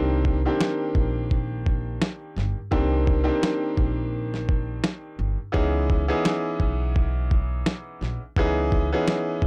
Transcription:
Already playing: C2 D#3 A#3 C4 D4 G4
0.25 kick
0.45 D#3 A#3 C4 D4 G4
0.61 snare
0.95 A#1, kick
1.31 kick
1.66 kick
2.02 snare
2.36 G1, snare
2.71 C2 D#3 A#3 C4 D4 G4, kick
3.07 kick
3.24 D#3 A#3 C4 D4 G4
3.43 snare
3.77 A#1, kick
4.34 snare
4.49 kick
4.84 snare
5.19 G1
5.52 C#2 E3 B3 C#4 D#4 G#4, kick
5.90 kick
6.08 E3 B3 C#4 D#4 G#4
6.25 snare
6.60 B1, kick
6.96 kick
7.31 kick
7.66 snare
8.01 A#1, snare
8.36 C#2 E3 B3 C#4 D#4 G#4, kick
8.72 kick
8.92 E3 B3 C#4 D#4 G#4
9.08 snare
9.42 B1, kick

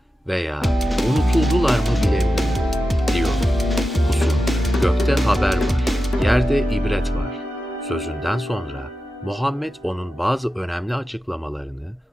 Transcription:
0.61 E1 G3 B3 D4 E4 G4 G5, kick, closed hi-hat, ride
0.66 D5
0.81 closed hi-hat, ride
0.90 snare
0.98 A5, snare, closed hi-hat, open hi-hat
1.08 ride
1.15 B1 B3 E4 G4 F#5, kick, closed hi-hat, ride
1.33 G5, closed hi-hat, ride
1.41 snare
1.50 closed hi-hat, ride
1.60 F#1
1.68 E5, snare, closed hi-hat, ride
1.85 A1 C4 G4, snare, closed hi-hat, ride
1.94 snare
2.01 A3 E4 G4 G5, kick, closed hi-hat, ride
2.06 C5
2.20 closed hi-hat, ride
2.38 snare, closed hi-hat, ride
2.46 snare
2.54 E1 A3 E4 G4 E5, kick, closed hi-hat, ride
2.73 E5, closed hi-hat
2.90 kick, closed hi-hat, ride
2.99 F#5, ride
3.08 G1, snare, closed hi-hat, ride
3.16 ride
3.24 A#3 F4 A4 F5, snare, closed hi-hat, open hi-hat
3.34 ride
3.40 G1 A#3 F4 G4 E5, kick, closed hi-hat, ride
3.45 D5
3.60 closed hi-hat, ride
3.69 snare
3.77 D5, snare, closed hi-hat, open hi-hat
3.86 ride
3.94 D2 A#3 F4 G4 F5, kick, closed hi-hat, ride
4.12 closed hi-hat, ride
4.21 snare, high bongo
4.30 closed hi-hat, ride
4.39 A1
4.47 snare, closed hi-hat, ride
4.64 B1 D4, snare, closed hi-hat, ride
4.73 snare, high bongo
4.80 B3 F#4 A4, kick, closed hi-hat, ride
4.85 D5
5.00 closed hi-hat, ride, high bongo
5.17 snare, closed hi-hat, ride
5.26 snare
5.33 F#1 B3 F#4 A4 F#5, kick, closed hi-hat, ride
5.52 closed hi-hat, ride
5.61 snare, high bongo
5.69 kick, closed hi-hat, ride
5.78 ride
5.87 F#1, snare, closed hi-hat, ride
5.96 ride
6.04 closed hi-hat, ride
6.13 high bongo
6.18 E1 B3 D4 E4 G4 F#5, kick
6.23 G4 D5

